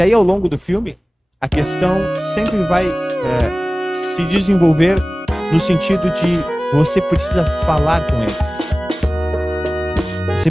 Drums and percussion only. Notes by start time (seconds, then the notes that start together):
1.52 kick, closed hi-hat
2.15 closed hi-hat
2.46 cross-stick, closed hi-hat
3.09 closed hi-hat
3.40 kick, closed hi-hat
4.03 closed hi-hat
4.34 cross-stick, closed hi-hat
4.97 kick, closed hi-hat
5.28 kick, closed hi-hat
5.91 closed hi-hat
6.22 snare, closed hi-hat
6.85 closed hi-hat
7.16 kick
7.31 kick
7.47 kick
7.62 kick
7.78 kick
7.93 kick
8.09 kick
8.27 snare
8.40 kick
8.59 snare
8.72 kick
8.90 snare
9.03 kick, closed hi-hat
9.66 closed hi-hat
9.96 snare, closed hi-hat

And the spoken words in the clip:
aí, ao longo do filme, a questão sempre vai é, se desenvolver no sentido de você precisa falar com eles. Você